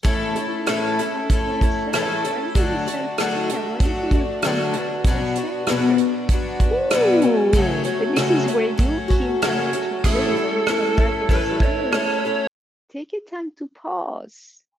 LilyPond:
<<
  \new Staff \with { instrumentName = "Lead electric guitar" } { \time 4/4 \key a \major \tempo 4 = 96 r1 | r1 | r1 | r1 |
a'2 b'8 cis''8 cis''4 | }
  \new Staff \with { instrumentName = "Twelve-string acoustic guitar" } { \time 4/4 \key a \major <a, e a cis' e' a'>8 <a cis' e' a'>8 <a, e a cis' e' a'>8 <a cis' e' a'>8 <a cis' e' a'>8 <a cis' e' a'>8 <a, e a cis' e' a'>8 <a cis' e' a'>8 | <d fis a d' fis'>8 <a d' fis'>8 <d fis a d' fis'>8 <a d' fis'>8 <fis a d' fis'>8 <a d' fis'>8 <d fis a d' fis'>8 <b d' fis'>8 | <b, fis b d' fis'>8 <b d' fis'>8 <b, fis b d' fis'>8 <b d' fis'>8 <fis b d' fis'>8 <b d' fis'>8 <b, fis b d' fis'>8 <fis a cis' fis'>8 | <fis, cis fis a cis' fis'>8 <fis a cis' fis'>8 <fis, cis fis a cis' fis'>8 <fis a cis' fis'>8 <fis a cis' fis'>8 <fis a cis' fis'>8 <fis, cis fis a cis' fis'>8 <fis a cis' fis'>8 |
<a, e a cis' e' a'>8 <a cis' e' a'>8 <a cis' e' a'>8 <a cis' e' a'>8 <a, e a cis' e' a'>8 <a cis' e' a'>8 <a cis' e' a'>8 <a cis' e' a'>8 | }
  \new DrumStaff \with { instrumentName = "Drums" } \drummode { \time 4/4 <hh bd>8 hh8 <hh ss>8 hh8 <hh bd>8 <hh bd>8 <hh ss>8 hh8 | <hh bd>8 hh8 <hh ss>8 hh8 <hh bd>8 <hh bd>8 <hh ss>8 hh8 | <hh bd>8 hh8 <hh ss>8 hh8 <hh bd>8 <hh bd>8 <hh ss>8 hh8 | <hh bd>8 hh8 <hh ss>8 hh8 <hh bd>8 <hh bd>8 <hh ss>8 hh8 |
<cymc bd>4 <hho ss>8 bd8 <hho bd>8 bd8 <hho ss>4 | }
>>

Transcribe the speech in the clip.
when do you take time for yourself? When do you self care? When do you come back to your center? Ooh, and this is where you, Kim, come into play when you come back and you say, hey, take a time to pause.